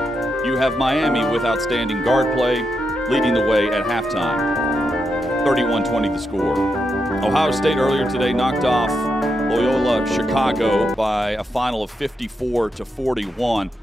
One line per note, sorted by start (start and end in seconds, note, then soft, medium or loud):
0.00 0.26 A#2 medium
0.00 0.32 D4 medium
0.00 0.14 F5 soft
0.15 0.69 C5 medium
0.32 1.03 G4 medium
0.67 0.86 D5 medium
0.85 1.04 D#5 medium
1.02 1.32 D3 medium
1.02 1.15 A#3 soft
1.02 1.37 F4 medium
1.02 1.20 F5 medium
1.02 1.19 F5 medium
1.19 1.38 D5 medium
1.37 1.75 F4 medium
1.37 1.56 A#4 medium
1.54 1.73 C5 medium
1.72 2.07 D4 medium
1.72 1.89 A#4 medium
1.89 2.09 A4 medium
2.07 2.37 C3 medium
2.07 2.42 D#4 medium
2.07 2.20 D#4 medium
2.07 2.24 G4 medium
2.07 2.24 G5 medium
2.24 2.76 A4 medium
2.43 2.77 F4 medium
2.78 3.15 D#4 medium
2.78 2.98 A#4 medium
2.96 3.15 C5 medium
3.13 3.43 C3 medium
3.13 3.26 D#4 medium
3.13 3.50 F4 medium
3.13 3.31 A4 medium
3.13 3.30 A5 medium
3.32 3.67 C5 medium
3.49 3.83 D#4 medium
3.66 3.83 D#5 medium
3.84 4.19 F4 medium
3.84 3.92 D5 medium
4.03 4.22 D#5 medium
4.19 4.53 A#2 medium
4.19 4.53 D4 soft
4.19 4.54 D4 medium
4.19 4.37 F4 medium
4.19 4.53 A#5 medium
4.38 4.73 G4 medium
4.55 4.90 D2 medium
4.55 4.91 A#3 medium
4.55 4.90 D4 medium
4.55 4.93 A#5 medium
4.74 4.91 F4 medium
4.91 5.30 F2 medium
4.91 5.28 C4 medium
4.91 5.31 D#4 soft
4.91 5.00 A4 medium
4.91 5.28 F5 medium
5.10 5.19 C5 medium
5.28 6.20 A#2 medium
5.28 5.65 D4 medium
5.28 6.19 D4 medium
5.28 5.67 C5 medium
5.28 5.64 F5 medium
5.65 6.20 D4 medium
5.65 6.20 A#4 medium
5.65 6.19 F5 medium
6.38 6.46 G2 soft
6.38 6.56 D4 medium
6.38 6.76 D4 medium
6.38 6.77 B4 medium
6.38 6.56 G5 soft
6.56 6.64 G2 soft
6.56 6.74 D4 soft
6.56 6.74 G5 soft
6.74 6.82 G2 soft
6.74 7.10 B3 soft
6.74 6.92 D4 soft
6.74 7.13 G4 medium
6.74 6.92 G5 soft
6.92 7.00 G2 soft
6.92 7.10 D4 soft
6.92 7.10 G5 soft
7.10 7.18 G2 medium
7.10 8.15 G3 soft
7.10 7.28 D4 soft
7.10 7.48 E4 medium
7.10 7.28 G5 soft
7.27 7.36 G2 medium
7.27 7.46 D4 soft
7.27 7.45 G5 soft
7.46 7.54 B2 medium
7.46 8.01 D4 medium
7.46 7.64 D4 soft
7.46 7.63 G5 soft
7.63 7.71 B2 soft
7.63 7.81 D4 soft
7.63 7.82 G5 soft
7.80 7.89 B2 medium
7.80 7.98 D4 soft
7.80 7.98 G5 soft
7.98 8.06 B2 soft
7.98 8.15 D4 soft
7.98 8.09 E4 soft
7.98 8.15 G5 soft
8.07 8.18 D4 soft
8.16 8.24 B2 soft
8.16 8.51 G3 soft
8.16 8.26 C4 soft
8.16 8.33 D4 soft
8.16 8.33 G5 soft
8.25 8.34 D4 soft
8.33 8.41 B2 medium
8.33 8.52 D4 soft
8.33 8.51 G5 soft
8.51 8.59 D3 medium
8.51 8.86 F#3 medium
8.51 8.69 D4 medium
8.51 8.59 A4 medium
8.51 8.69 F#5 soft
8.58 8.67 B4 medium
8.65 8.77 D3 soft
8.65 8.86 D4 soft
8.65 8.89 A4 medium
8.70 8.87 F#5 soft
8.87 8.95 D3 medium
8.87 9.56 A3 medium
8.87 9.04 D4 soft
8.87 9.23 F#4 medium
8.87 9.03 F#5 soft
9.04 9.12 D3 soft
9.04 9.21 D4 soft
9.04 9.21 F#5 soft
9.22 9.30 D3 medium
9.22 9.39 D4 medium
9.22 9.59 E4 medium
9.22 9.39 F#5 soft
9.39 9.47 D3 medium
9.39 9.57 D4 soft
9.39 9.57 F#5 soft
9.57 9.65 F#2 medium
9.57 9.94 B3 medium
9.57 9.74 D4 medium
9.57 10.45 D4 medium
9.57 9.75 A5 medium
9.74 9.82 F#2 medium
9.74 9.92 D4 medium
9.74 9.92 A5 soft
9.92 10.00 F#2 medium
9.92 10.61 A3 medium
9.92 10.09 D4 soft
9.92 10.10 A5 medium
10.10 10.18 F#2 medium
10.10 10.27 D4 medium
10.10 10.27 A5 soft
10.27 10.35 F#2 medium
10.27 10.44 D4 medium
10.27 10.45 A5 medium
10.45 10.53 F#2 medium
10.45 10.61 D4 soft
10.45 10.63 A5 soft
10.62 10.70 E2 medium
10.62 10.94 G3 medium
10.62 10.79 E4 medium
10.62 10.94 B4 loud
10.62 10.80 G5 medium
10.79 10.88 E2 medium
10.79 10.94 E4 medium
10.79 10.94 G5 soft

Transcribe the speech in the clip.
you have Miami with outstanding guard play leading the way at halftime. 31 20 the score. Ohio State earlier today knocked off Loyola Chicago by a final of 54 to 41.